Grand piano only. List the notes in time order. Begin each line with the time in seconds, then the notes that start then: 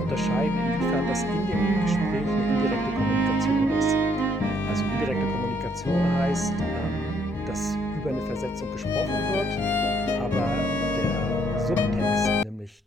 Already playing: F1 F2 C4 G4 A#4
0.08 F1 F2
0.81 C4 F4 G#4
1.52 G#1 G#2
2.25 C4 F4 G#4
2.97 G#1 G#2
3.69 C4 D#4 G#4
4.41 G1 G2
5.13 D#4 A#4
5.86 F1 F2 C#4 F4 C#5
6.59 D#2 D#3 C#4 G4 D#5
7.35 G#1 G#2
8.10 C4 G#4 D#5
8.84 G#1 G#2
9.09 C4 G#4 D#5
9.34 C4 G#4 D#5
9.58 G#1 G#2
9.83 C4 G#4 D#5
10.07 C4 G#4 D#5
10.32 G1 G2
10.56 A#3 A#4 D#5
10.80 A#3 A#4 D#5
11.04 G1 G2
11.29 A#3 A#4 D#5
11.53 A#3 A#4 D#5
11.76 G#1 G#2
12.01 C4 G#4 D#5
12.25 C4 G#4 D#5